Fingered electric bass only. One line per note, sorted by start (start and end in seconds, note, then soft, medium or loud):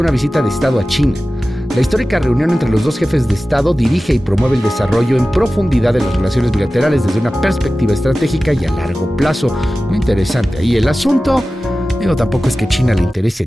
0.08 0.20 F#1 loud
0.49 0.59 F1 medium
0.88 1.10 F1 medium
1.15 1.37 G#1 medium
1.42 1.64 A#1 medium
1.84 1.94 F#1 medium
1.95 2.10 G#1 medium
2.10 2.20 A1 medium
2.23 2.35 A#1 medium
2.64 2.74 G#1 medium
3.03 3.30 C2 medium
3.30 3.52 A#1 medium
3.57 3.79 A#1 medium
3.84 3.96 F2 medium
4.11 4.25 F#1 medium
4.25 4.36 G1 medium
4.38 4.50 G#1 loud
4.80 4.90 F#1 medium
5.19 5.41 F1 medium
5.46 5.68 F#1 medium
5.73 5.95 G#1 medium
6.00 6.11 G#1 loud
6.14 6.24 A#1 medium
6.27 6.39 B1 medium
6.41 6.54 C2 medium
6.54 6.65 C#2 loud
6.95 7.05 F2 medium
7.35 7.56 C#2 medium
7.61 7.83 C#2 medium
7.88 8.10 A#1 medium
8.30 8.39 B1 medium
8.42 8.56 E1 medium
8.56 8.66 F1 medium
8.68 8.80 F#1 loud
9.10 9.20 F1 medium
9.49 9.71 F1 medium
9.76 9.98 G#1 medium
10.02 10.24 A#1 medium
10.44 10.54 F#1 medium
10.57 10.68 E1 medium
10.71 10.81 F1 medium
10.83 10.95 F#1 loud
11.25 11.35 F1 medium
11.64 11.86 A#1 medium
12.05 12.15 F#1 medium
12.17 12.31 F#1 medium
12.31 12.42 F1 medium
12.43 12.56 A#1 medium
12.70 12.83 F#1 medium
12.85 12.95 G1 medium
12.98 13.10 G#1 loud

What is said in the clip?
una visita de Estado a China. La histórica reunión entre los dos jefes de Estado dirige y promueve el desarrollo en profundidad de las relaciones bilaterales desde una perspectiva estratégica y a largo plazo. Muy interesante ahí el asunto. Digo, tampoco es que China le interese